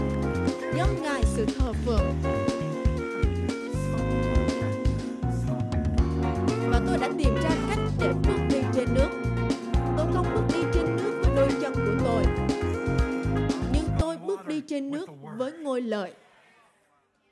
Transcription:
Already playing: C#2 C4 D#4 F4 G#4
0.00 C5
0.10 closed hi-hat
0.22 C4 D#4 F4 G#4 A#4, closed hi-hat
0.34 F2, closed hi-hat
0.47 C5, snare
0.60 C5, closed hi-hat
0.72 C3, closed hi-hat
0.85 kick, snare, closed hi-hat
0.97 C#5, closed hi-hat
1.10 closed hi-hat
1.22 C2, kick, closed hi-hat
1.35 closed hi-hat
1.48 snare
1.60 kick, closed hi-hat
1.72 D2, open hi-hat
1.84 snare, closed hi-hat
1.97 D#2 A#3 C#4 F4 G4 C#5, kick, closed hi-hat
2.10 closed hi-hat
2.22 A#3 C#4 F4 G4 C#5, closed hi-hat
2.35 G2, closed hi-hat
2.48 muted slap bass stroke, snare
2.60 D#3, closed hi-hat
2.72 C5, closed hi-hat
2.85 D#2, kick, closed hi-hat
2.97 A#4, closed hi-hat
3.11 closed hi-hat
3.22 F2 G#4, kick, closed hi-hat
3.35 closed hi-hat
3.49 A#4, snare
3.61 snare, closed hi-hat
3.67 B4
3.72 G1 C5, open hi-hat
3.84 closed hi-hat
3.97 G#1 A#3 C4 D#4 F#4, closed hi-hat
4.10 closed hi-hat
4.23 A#3 B3 D#4 F4, closed hi-hat
4.29 C4
4.35 D#2, kick, closed hi-hat
4.48 muted slap bass stroke, snare
4.60 G#2, closed hi-hat
4.72 closed hi-hat
4.85 G#1, kick, snare, closed hi-hat
4.98 snare
5.23 A#1 F#5, high tom
5.47 D#5, mid tom
5.60 mid tom
5.72 D2, floor tom
5.85 floor tom
5.97 D#2 D#3 F#3 A#3 C#4 F4 F#4 F5, kick, crash
6.11 closed hi-hat
6.21 F#3 A#3 C#4 F4 F#4 A#4, closed hi-hat
6.35 F#2, closed hi-hat
6.48 A#2 A#4, snare
6.61 F#3 F4 A#4, closed hi-hat
6.73 C2, kick, closed hi-hat
6.86 snare, closed hi-hat
6.98 F#3 F4 A#4, closed hi-hat
7.11 closed hi-hat
7.23 C#2 C#5, kick, closed hi-hat
7.36 G3 E4 B4, closed hi-hat
7.47 A1 C#3 G3 A3 B3 C#4 E4 G4 A4, snare
7.62 snare, closed hi-hat
7.74 G1 A4, closed hi-hat
7.86 snare, closed hi-hat
7.98 G#1 C3 F#3 G#3 A#3 C4 F4 F#4 A#4, closed hi-hat
8.12 closed hi-hat
8.23 F#3 A#3 C4 F4 G#4 A#4, kick, closed hi-hat
8.27 G#4
8.37 D#2, closed hi-hat
8.49 G#4, muted slap bass stroke, snare
8.62 G#2 F#3 F4 C5, closed hi-hat
8.69 A4
8.74 A#4, closed hi-hat
8.86 G#1, closed hi-hat
8.98 F#3 F4 A#4, kick, closed hi-hat
9.12 closed hi-hat
9.24 A#1, closed hi-hat
9.36 F#3 F4 A#4, closed hi-hat
9.50 snare
9.62 snare, closed hi-hat
9.73 A#1 C#3 G#3 C4 C#4 F4 G#4 C5, kick, closed hi-hat
9.86 closed hi-hat
9.99 closed hi-hat
10.12 closed hi-hat
10.23 F3 C4 C#4 F4 G#4 A#4, closed hi-hat
10.36 A#1, closed hi-hat
10.49 A#4, muted slap bass stroke, snare
10.61 A#2 F3 C#4 G#4, closed hi-hat
10.74 kick, closed hi-hat
10.86 A#2, closed hi-hat
10.98 F3 C#4 G#4 A#4, closed hi-hat
11.11 closed hi-hat
11.23 A#1 C#5, kick, closed hi-hat
11.36 F3 C#4 G#4, closed hi-hat
11.49 A#4, snare
11.61 closed hi-hat
11.74 E1 A#4, closed hi-hat
11.86 closed hi-hat
11.98 F1 D#3 F3 G#3 C4 D#4 F4 G#4 C5 F5, closed hi-hat
12.11 closed hi-hat
12.23 F3 C4 D#4 F4 G#4, kick, closed hi-hat
12.36 C2, closed hi-hat
12.49 G#4, snare
12.61 F2 F3 D#4 G#4, closed hi-hat
12.74 A#4, closed hi-hat
12.86 F1, closed hi-hat
12.98 F3 D#4 G#4, kick, closed hi-hat
13.11 closed hi-hat
13.23 G#1, closed hi-hat
13.36 F3 D#4 G#4, closed hi-hat
13.49 snare
13.62 A#1, snare, closed hi-hat
13.74 kick, open hi-hat
13.86 G#1, closed hi-hat
13.98 F#3

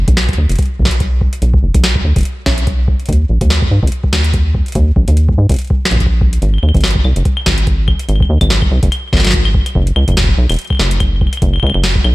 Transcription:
0.08 B1, kick, closed hi-hat
0.17 snare, closed hi-hat
0.23 closed hi-hat
0.29 kick, closed hi-hat
0.33 closed hi-hat
0.38 D#2
0.49 F#1, closed hi-hat
0.52 closed hi-hat
0.56 closed hi-hat
0.59 kick, closed hi-hat
0.62 closed hi-hat
0.66 closed hi-hat
0.79 B1, kick
0.82 kick, snare
0.85 kick
0.88 kick, closed hi-hat
1.00 kick, closed hi-hat
1.21 kick
1.33 closed hi-hat
1.42 B1, closed hi-hat
1.54 kick
1.63 F#1
1.74 B1, kick, closed hi-hat
1.84 snare, closed hi-hat
1.95 kick
2.04 D#2
2.16 F#1, kick, closed hi-hat
2.18 closed hi-hat
2.21 closed hi-hat
2.23 closed hi-hat
2.25 closed hi-hat
2.46 B1, kick, snare
2.58 closed hi-hat
2.67 kick, closed hi-hat
2.88 kick
3.00 closed hi-hat
3.06 D#2, kick, closed hi-hat
3.09 closed hi-hat
3.13 closed hi-hat
3.29 A#1
3.41 D#2, kick, closed hi-hat
3.50 snare, closed hi-hat
3.62 kick
3.71 G#2
3.83 C#2, kick
3.87 closed hi-hat
3.92 closed hi-hat
4.04 kick
4.13 D#2, snare
4.24 closed hi-hat
4.34 kick, closed hi-hat
4.54 kick
4.66 closed hi-hat
4.68 closed hi-hat
4.72 closed hi-hat
4.75 D#2, kick, closed hi-hat
4.96 A#1, kick
5.08 D#2, closed hi-hat
5.17 closed hi-hat
5.29 kick
5.38 G#2
5.49 C#2, kick, closed hi-hat
5.52 closed hi-hat
5.54 closed hi-hat
5.56 closed hi-hat
5.59 closed hi-hat
5.62 closed hi-hat
5.65 closed hi-hat
5.67 kick, closed hi-hat
5.85 snare
5.91 A#1, kick, closed hi-hat
5.96 kick
6.00 kick, closed hi-hat
6.06 kick
6.21 kick
6.33 closed hi-hat
6.42 G#1, closed hi-hat
6.54 claves
6.58 claves
6.63 D#2, claves
6.69 claves
6.75 G#1, kick, closed hi-hat
6.77 closed hi-hat
6.81 snare, closed hi-hat
6.84 closed hi-hat, claves
6.88 closed hi-hat
6.91 closed hi-hat
6.95 kick
7.04 C2, claves
7.16 F#1, closed hi-hat
7.25 kick, closed hi-hat
7.37 claves
7.46 G#1, kick, snare
7.58 closed hi-hat
7.67 kick, closed hi-hat
7.88 kick, claves
7.99 closed hi-hat
8.09 G#1, closed hi-hat, claves
8.16 claves
8.20 kick, claves
8.29 D#2
8.41 G#1, kick, closed hi-hat, claves
8.50 snare, closed hi-hat
8.62 kick, claves
8.71 C2
8.83 F#1, kick, closed hi-hat
8.92 closed hi-hat, claves
9.13 G#1, kick, snare, claves
9.17 snare, claves
9.20 snare, claves
9.25 snare, closed hi-hat, claves
9.27 snare, claves
9.31 kick, snare, closed hi-hat
9.45 claves
9.54 kick
9.66 closed hi-hat, claves
9.75 F#1, kick
9.87 closed hi-hat
9.96 C#2, claves
10.08 F#1, kick, closed hi-hat
10.10 kick
10.14 kick
10.17 kick, snare, closed hi-hat, claves
10.21 kick
10.24 kick
10.29 kick
10.38 B1
10.49 E1, closed hi-hat, claves
10.52 closed hi-hat
10.54 closed hi-hat
10.56 closed hi-hat
10.59 closed hi-hat
10.62 closed hi-hat
10.64 closed hi-hat
10.70 kick, claves
10.73 claves
10.75 claves
10.77 F#1, snare, claves
10.82 claves
10.85 claves
10.91 closed hi-hat
11.00 kick, closed hi-hat, claves
11.21 kick, claves
11.27 claves
11.33 closed hi-hat, claves
11.37 claves
11.42 F#1, kick, closed hi-hat
11.54 claves
11.56 claves
11.60 C#2, claves
11.63 kick, claves
11.67 claves
11.70 claves
11.74 F#1, claves
11.84 snare, closed hi-hat
11.95 kick
12.04 B1, claves

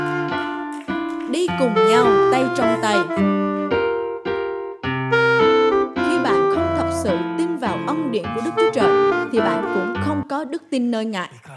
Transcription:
Already playing: D3 F4
0.31 D4 F4 E5
0.88 D4 E4 F4
1.48 F3
1.76 A4
2.03 E4 F4 G4 A4
2.33 F4
2.61 E4 F4 A4
2.93 F4
3.09 E4
3.16 G3
3.21 D4
3.71 F4 G4 A#4
4.25 F4 G4 A#4
4.83 C3
5.12 A#4
5.40 C4 D4 E4 A4
5.71 G4
5.96 C4 D4 E4 F4
6.28 G4
6.53 F2 E4
7.08 F3 A3 E4
7.65 F3 A3 E4
8.24 A#2
8.57 A4
8.79 A3 A#3 D4 G4
9.11 F4
9.36 A3 A#3 D4 E4
9.62 F4 G4
9.95 G2

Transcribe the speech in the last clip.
Đi cùng nhau tay trong tay. Khi bạn không thật sự tin vào ân điển của Đức Chúa Trời, thì bạn cũng không có đức tin nơi Ngài.